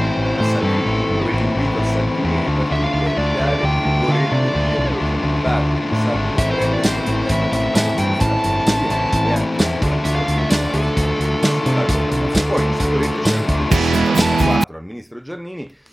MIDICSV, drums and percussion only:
0, 0, Header, 1, 2, 480
1, 0, Start_track
1, 0, Key_signature, 0, "minor"
1, 0, Tempo, 458716
1, 910, Time_signature, 4, 2, 24, 8
1, 15319, End_track
2, 0, Start_track
2, 0, Title_t, "Drums"
2, 6677, Note_on_c, 9, 42, 75
2, 6678, Note_on_c, 9, 36, 100
2, 6782, Note_off_c, 9, 42, 0
2, 6783, Note_off_c, 9, 36, 0
2, 6922, Note_on_c, 9, 42, 56
2, 7026, Note_off_c, 9, 42, 0
2, 7152, Note_on_c, 9, 42, 74
2, 7152, Note_on_c, 9, 54, 99
2, 7165, Note_on_c, 9, 38, 99
2, 7257, Note_off_c, 9, 42, 0
2, 7257, Note_off_c, 9, 54, 0
2, 7270, Note_off_c, 9, 38, 0
2, 7392, Note_on_c, 9, 42, 53
2, 7496, Note_off_c, 9, 42, 0
2, 7630, Note_on_c, 9, 42, 74
2, 7634, Note_on_c, 9, 36, 78
2, 7735, Note_off_c, 9, 42, 0
2, 7738, Note_off_c, 9, 36, 0
2, 7878, Note_on_c, 9, 42, 58
2, 7983, Note_off_c, 9, 42, 0
2, 8112, Note_on_c, 9, 42, 73
2, 8112, Note_on_c, 9, 54, 98
2, 8125, Note_on_c, 9, 38, 94
2, 8217, Note_off_c, 9, 42, 0
2, 8217, Note_off_c, 9, 54, 0
2, 8229, Note_off_c, 9, 38, 0
2, 8349, Note_on_c, 9, 42, 61
2, 8454, Note_off_c, 9, 42, 0
2, 8583, Note_on_c, 9, 42, 78
2, 8592, Note_on_c, 9, 36, 97
2, 8688, Note_off_c, 9, 42, 0
2, 8696, Note_off_c, 9, 36, 0
2, 8831, Note_on_c, 9, 42, 60
2, 8935, Note_off_c, 9, 42, 0
2, 9067, Note_on_c, 9, 42, 77
2, 9067, Note_on_c, 9, 54, 103
2, 9080, Note_on_c, 9, 38, 101
2, 9172, Note_off_c, 9, 42, 0
2, 9172, Note_off_c, 9, 54, 0
2, 9185, Note_off_c, 9, 38, 0
2, 9316, Note_on_c, 9, 42, 55
2, 9420, Note_off_c, 9, 42, 0
2, 9549, Note_on_c, 9, 42, 80
2, 9553, Note_on_c, 9, 36, 79
2, 9654, Note_off_c, 9, 42, 0
2, 9658, Note_off_c, 9, 36, 0
2, 9794, Note_on_c, 9, 42, 55
2, 9899, Note_off_c, 9, 42, 0
2, 10033, Note_on_c, 9, 42, 75
2, 10033, Note_on_c, 9, 54, 96
2, 10046, Note_on_c, 9, 38, 100
2, 10138, Note_off_c, 9, 42, 0
2, 10138, Note_off_c, 9, 54, 0
2, 10151, Note_off_c, 9, 38, 0
2, 10276, Note_on_c, 9, 36, 93
2, 10280, Note_on_c, 9, 42, 58
2, 10380, Note_off_c, 9, 36, 0
2, 10384, Note_off_c, 9, 42, 0
2, 10515, Note_on_c, 9, 42, 70
2, 10620, Note_off_c, 9, 42, 0
2, 10759, Note_on_c, 9, 42, 57
2, 10864, Note_off_c, 9, 42, 0
2, 10992, Note_on_c, 9, 42, 77
2, 10992, Note_on_c, 9, 54, 104
2, 11005, Note_on_c, 9, 38, 94
2, 11097, Note_off_c, 9, 42, 0
2, 11097, Note_off_c, 9, 54, 0
2, 11109, Note_off_c, 9, 38, 0
2, 11235, Note_on_c, 9, 42, 52
2, 11339, Note_off_c, 9, 42, 0
2, 11478, Note_on_c, 9, 36, 76
2, 11479, Note_on_c, 9, 42, 74
2, 11583, Note_off_c, 9, 36, 0
2, 11584, Note_off_c, 9, 42, 0
2, 11728, Note_on_c, 9, 42, 56
2, 11833, Note_off_c, 9, 42, 0
2, 11957, Note_on_c, 9, 42, 69
2, 11957, Note_on_c, 9, 54, 101
2, 11969, Note_on_c, 9, 38, 101
2, 12061, Note_off_c, 9, 42, 0
2, 12061, Note_off_c, 9, 54, 0
2, 12074, Note_off_c, 9, 38, 0
2, 12200, Note_on_c, 9, 42, 60
2, 12304, Note_off_c, 9, 42, 0
2, 12440, Note_on_c, 9, 36, 101
2, 12441, Note_on_c, 9, 42, 77
2, 12544, Note_off_c, 9, 36, 0
2, 12546, Note_off_c, 9, 42, 0
2, 12679, Note_on_c, 9, 42, 60
2, 12784, Note_off_c, 9, 42, 0
2, 12919, Note_on_c, 9, 36, 73
2, 12921, Note_on_c, 9, 42, 78
2, 12921, Note_on_c, 9, 54, 98
2, 12934, Note_on_c, 9, 38, 100
2, 13024, Note_off_c, 9, 36, 0
2, 13026, Note_off_c, 9, 42, 0
2, 13026, Note_off_c, 9, 54, 0
2, 13039, Note_off_c, 9, 38, 0
2, 13155, Note_on_c, 9, 42, 58
2, 13260, Note_off_c, 9, 42, 0
2, 13393, Note_on_c, 9, 42, 79
2, 13395, Note_on_c, 9, 36, 74
2, 13498, Note_off_c, 9, 42, 0
2, 13500, Note_off_c, 9, 36, 0
2, 13634, Note_on_c, 9, 42, 62
2, 13739, Note_off_c, 9, 42, 0
2, 13868, Note_on_c, 9, 42, 77
2, 13868, Note_on_c, 9, 54, 96
2, 13880, Note_on_c, 9, 38, 96
2, 13972, Note_off_c, 9, 42, 0
2, 13972, Note_off_c, 9, 54, 0
2, 13985, Note_off_c, 9, 38, 0
2, 14112, Note_on_c, 9, 42, 58
2, 14114, Note_on_c, 9, 36, 76
2, 14217, Note_off_c, 9, 42, 0
2, 14219, Note_off_c, 9, 36, 0
2, 14351, Note_on_c, 9, 82, 80
2, 14352, Note_on_c, 9, 36, 113
2, 14353, Note_on_c, 9, 49, 125
2, 14456, Note_off_c, 9, 82, 0
2, 14457, Note_off_c, 9, 36, 0
2, 14457, Note_off_c, 9, 49, 0
2, 14467, Note_on_c, 9, 82, 28
2, 14571, Note_off_c, 9, 82, 0
2, 14582, Note_on_c, 9, 82, 74
2, 14595, Note_on_c, 9, 42, 72
2, 14686, Note_off_c, 9, 82, 0
2, 14700, Note_off_c, 9, 42, 0
2, 14701, Note_on_c, 9, 82, 27
2, 14806, Note_off_c, 9, 82, 0
2, 14810, Note_on_c, 9, 82, 96
2, 14834, Note_on_c, 9, 42, 96
2, 14834, Note_on_c, 9, 54, 108
2, 14847, Note_on_c, 9, 38, 111
2, 14914, Note_off_c, 9, 82, 0
2, 14939, Note_off_c, 9, 42, 0
2, 14939, Note_off_c, 9, 54, 0
2, 14951, Note_off_c, 9, 38, 0
2, 15052, Note_on_c, 9, 82, 76
2, 15070, Note_on_c, 9, 36, 80
2, 15078, Note_on_c, 9, 42, 64
2, 15156, Note_off_c, 9, 82, 0
2, 15175, Note_off_c, 9, 36, 0
2, 15175, Note_on_c, 9, 82, 28
2, 15183, Note_off_c, 9, 42, 0
2, 15279, Note_off_c, 9, 82, 0
2, 15319, End_track
0, 0, End_of_file